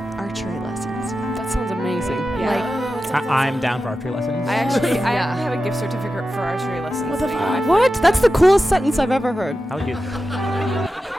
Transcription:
Already playing: A2 C4 E4 A4
0.37 A4
0.52 F#4
0.65 G4
0.94 B3
1.08 A4
1.22 C4
1.51 A4
1.79 C4 B4
2.07 E4
2.36 A4
2.64 C4
2.78 B4
2.93 A4
3.20 A4
3.78 B3
4.06 B2 D4
4.34 B4
4.62 D4
4.91 F#4 G4
5.20 F#4
5.47 D4
5.61 E4
6.05 B4
6.19 F#4
6.32 G4
6.62 B3
6.90 A2 C4 A4
7.19 A4
7.47 C4
7.76 E4
8.34 C4
8.92 A4
9.51 B3
9.79 G2 B3, frame drum
10.09 frame drum
10.37 G4
10.65 B3 F#4

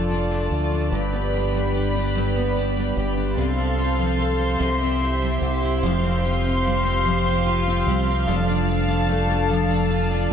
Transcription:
Already playing: F1 F3 A3 D4 F4 A4 D5 A5
0.11 D4
0.31 A3
0.51 D2 F4
0.72 D4
0.91 G1 G2 G4 B4 B5
1.13 B3
1.34 D4
1.54 G3
1.74 G4
1.95 D4
2.15 G2
2.36 B3
2.56 D4
2.77 G3
2.97 G1 G4
3.17 D4
3.37 C2 C3 A4 C5 F5 C6
3.58 C4
3.78 F4
3.98 F3
4.19 A4
4.40 F4
4.60 C2 C3 G4 E5
4.80 C4
5.02 E4
5.22 G3
5.42 C2 G4
5.63 E4
5.83 F1 F3 G4 C5 F5 C6
6.04 C4
6.24 F4
6.44 C4
6.65 G3
6.85 C4
7.05 F3
7.26 C4
7.46 F4
7.67 C4
7.86 C2 G3
8.08 C4
8.27 F1 F3 D4 A4 A5
8.48 D4
8.68 F4
8.88 D4
9.09 A3
9.30 D4
9.50 F3
9.71 D4
9.90 F4
10.11 D4

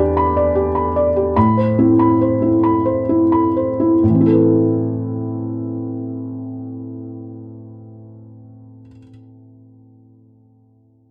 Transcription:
Already playing: E2 D4 D5 B5
0.00 G4
0.17 B5
0.37 D5
0.55 G4
0.75 B5
0.96 D5
1.16 G4
1.36 A2 B5
1.57 C5
1.79 C4 E4
1.99 B5
2.21 C5
2.42 E4
2.63 B5
2.85 C5
3.09 E4
3.32 B5
3.57 C5
3.80 E4
4.03 A2
4.09 E3
4.14 C4
4.21 E4
4.26 A4
4.32 B4

